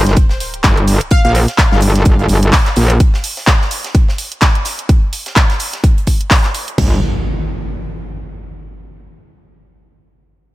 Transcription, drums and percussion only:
0.07 snare, closed hi-hat
0.16 kick, closed hi-hat
0.29 snare
0.40 closed hi-hat, open hi-hat
0.54 closed hi-hat
0.64 kick, snare, clap, closed hi-hat
0.77 closed hi-hat
0.87 snare, closed hi-hat, open hi-hat
1.01 closed hi-hat
1.11 kick, closed hi-hat
1.35 closed hi-hat, open hi-hat
1.48 snare, closed hi-hat
1.58 kick, snare, clap, closed hi-hat
1.72 snare
1.81 closed hi-hat, open hi-hat
1.95 snare, closed hi-hat
2.05 kick, closed hi-hat
2.19 closed hi-hat
2.28 closed hi-hat, open hi-hat
2.43 closed hi-hat
2.53 kick, snare, clap, closed hi-hat, open hi-hat
2.66 snare, clap, closed hi-hat
2.76 closed hi-hat, open hi-hat
2.90 closed hi-hat
3.00 kick, closed hi-hat
3.14 snare
3.24 closed hi-hat, open hi-hat
3.37 snare, open hi-hat
3.47 kick, snare, clap, closed hi-hat
3.61 snare
3.71 closed hi-hat, open hi-hat
3.84 snare, closed hi-hat
3.95 kick, closed hi-hat
4.08 snare
4.18 closed hi-hat, open hi-hat
4.32 closed hi-hat
4.41 kick, snare, clap, closed hi-hat
4.55 closed hi-hat
4.65 snare, closed hi-hat, open hi-hat
4.79 closed hi-hat
4.89 kick, closed hi-hat
5.13 closed hi-hat, open hi-hat
5.26 snare, closed hi-hat
5.36 kick, snare, clap, closed hi-hat
5.50 snare, closed hi-hat
5.60 closed hi-hat, open hi-hat
5.73 snare, closed hi-hat
5.84 kick, closed hi-hat
5.98 closed hi-hat
6.07 kick, closed hi-hat, open hi-hat
6.21 closed hi-hat
6.31 kick, snare, clap, closed hi-hat, open hi-hat
6.44 snare, clap, closed hi-hat
6.54 closed hi-hat, open hi-hat
6.68 closed hi-hat
6.78 kick, floor tom, crash

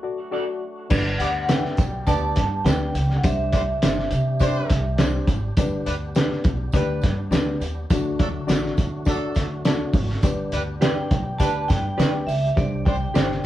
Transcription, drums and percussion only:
0.90 kick, crash, tambourine
1.20 closed hi-hat, tambourine
1.49 snare, closed hi-hat, tambourine
1.65 snare
1.77 kick, closed hi-hat, tambourine
2.07 kick, closed hi-hat, tambourine
2.36 kick, snare, closed hi-hat, tambourine
2.66 snare, closed hi-hat, tambourine
2.95 closed hi-hat, tambourine
3.10 snare
3.23 kick, closed hi-hat, tambourine
3.52 kick, closed hi-hat, tambourine
3.82 snare, closed hi-hat, tambourine
3.98 snare
4.10 closed hi-hat, tambourine
4.39 kick, closed hi-hat, tambourine
4.70 kick, snare, closed hi-hat, tambourine
4.98 snare, closed hi-hat, tambourine
5.27 kick, closed hi-hat, tambourine
5.57 kick, closed hi-hat, tambourine
5.86 closed hi-hat, tambourine
6.15 snare, closed hi-hat, tambourine
6.31 snare
6.44 kick, closed hi-hat, tambourine
6.72 kick, closed hi-hat, tambourine
7.02 kick, snare, closed hi-hat, tambourine
7.32 snare, closed hi-hat, tambourine
7.61 closed hi-hat, tambourine
7.90 kick, closed hi-hat, tambourine
8.19 kick, closed hi-hat, tambourine
8.49 snare, closed hi-hat, tambourine
8.65 snare
8.77 kick, closed hi-hat, tambourine
9.06 kick, closed hi-hat, tambourine
9.35 kick, snare, closed hi-hat, tambourine
9.65 snare, closed hi-hat, tambourine
9.93 kick, open hi-hat, tambourine
10.09 snare
10.23 kick, closed hi-hat, tambourine
10.52 closed hi-hat, tambourine
10.82 snare, closed hi-hat, tambourine
11.11 kick, closed hi-hat, tambourine
11.39 kick, closed hi-hat, tambourine
11.69 kick, snare, closed hi-hat, tambourine
11.99 snare, closed hi-hat, tambourine
12.28 open hi-hat, tambourine
12.57 kick, closed hi-hat, tambourine
12.85 kick, closed hi-hat, tambourine
13.15 snare, closed hi-hat, tambourine
13.31 snare

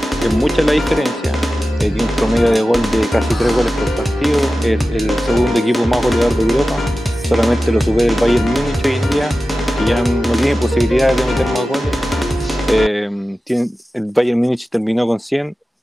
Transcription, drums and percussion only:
0.03 snare, closed hi-hat
0.12 snare, closed hi-hat
0.22 snare, closed hi-hat
0.31 kick, closed hi-hat
0.40 closed hi-hat
0.49 snare, closed hi-hat
0.59 snare
0.68 snare, closed hi-hat
0.78 snare
0.87 snare, closed hi-hat
0.97 closed hi-hat
1.06 snare, closed hi-hat
1.24 closed hi-hat
1.34 snare
1.43 snare, closed hi-hat
1.53 snare
1.62 closed hi-hat
1.81 kick, closed hi-hat
1.99 snare, closed hi-hat
2.09 snare
2.18 snare, closed hi-hat
2.28 snare
2.37 kick, closed hi-hat
2.46 closed hi-hat
2.55 closed hi-hat
2.74 snare, closed hi-hat
2.84 snare, closed hi-hat
2.93 snare, closed hi-hat
3.03 snare, closed hi-hat
3.12 closed hi-hat
3.22 snare
3.30 kick, closed hi-hat, crash
3.40 closed hi-hat
3.49 snare, closed hi-hat
3.59 snare
3.68 snare, closed hi-hat
3.78 snare
3.87 kick, closed hi-hat
3.97 closed hi-hat
4.06 kick, closed hi-hat
4.24 snare, closed hi-hat
4.34 snare, closed hi-hat
4.39 snare, closed hi-hat
4.43 snare, closed hi-hat
4.53 snare
4.62 closed hi-hat
4.80 kick, closed hi-hat
4.99 closed hi-hat
5.09 snare
5.18 snare, closed hi-hat
5.28 snare
5.37 kick, closed hi-hat
5.47 snare
5.56 closed hi-hat
5.75 snare, closed hi-hat
5.84 kick
5.93 snare, closed hi-hat
6.03 snare, closed hi-hat
6.12 snare, closed hi-hat
6.22 snare, closed hi-hat
6.31 kick, closed hi-hat
6.40 closed hi-hat
6.49 snare, closed hi-hat
6.59 snare
6.68 snare, closed hi-hat
6.78 snare
6.87 kick, closed hi-hat
6.97 closed hi-hat
7.06 kick, closed hi-hat
7.24 closed hi-hat
7.34 snare
7.43 snare, closed hi-hat
7.53 snare
7.62 closed hi-hat
7.81 kick, closed hi-hat
7.99 closed hi-hat
8.09 snare
8.18 snare, closed hi-hat
8.28 snare
8.37 kick, closed hi-hat
8.47 snare
8.56 snare, closed hi-hat
8.66 snare
8.74 kick, closed hi-hat
8.84 snare, closed hi-hat
8.93 snare
9.03 kick, closed hi-hat
9.12 snare, closed hi-hat
9.22 snare
9.31 kick, closed hi-hat
9.40 closed hi-hat
9.49 snare, closed hi-hat
9.59 snare
9.68 snare, closed hi-hat
9.78 snare
9.87 kick, closed hi-hat
9.97 closed hi-hat
10.06 kick, closed hi-hat
10.24 snare, closed hi-hat
10.34 snare, closed hi-hat
10.38 snare, closed hi-hat
10.43 snare, closed hi-hat
10.53 snare
10.62 closed hi-hat
10.80 kick, closed hi-hat
10.99 closed hi-hat
11.09 snare
11.18 snare, closed hi-hat
11.28 snare
11.37 kick, closed hi-hat
11.47 snare
11.56 closed hi-hat
11.74 snare, closed hi-hat
11.84 kick
11.93 snare, closed hi-hat
12.03 snare, closed hi-hat
12.12 snare, closed hi-hat
12.22 snare, closed hi-hat
12.31 kick, closed hi-hat
12.40 closed hi-hat
12.50 snare, closed hi-hat
12.59 snare
12.68 snare, closed hi-hat
12.78 snare

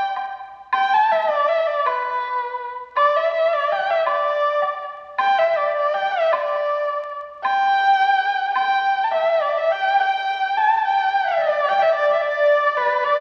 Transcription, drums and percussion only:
0.16 high woodblock, low woodblock
0.73 high woodblock
1.86 high woodblock
2.97 high woodblock
4.06 high woodblock
4.62 low woodblock
5.18 high woodblock
6.33 high woodblock
7.45 high woodblock
8.56 high woodblock
9.12 low woodblock

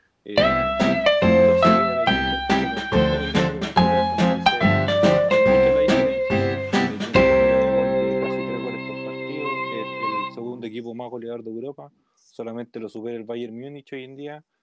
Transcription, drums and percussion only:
0.38 brush sweep, kick
0.80 snare, hi-hat pedal
1.22 brush sweep, kick
1.65 snare, hi-hat pedal
2.07 brush sweep, kick
2.49 snare, hi-hat pedal
2.77 snare
2.92 brush sweep, kick
3.35 snare, hi-hat pedal
3.61 snare
3.76 brush sweep, kick
4.18 snare, hi-hat pedal
4.46 snare
4.61 brush sweep, kick
4.88 snare
5.03 snare, hi-hat pedal
5.31 snare
5.46 brush sweep, kick
5.88 snare, hi-hat pedal
6.30 brush sweep, kick
6.73 snare, hi-hat pedal
7.00 snare
7.15 kick, floor tom, splash

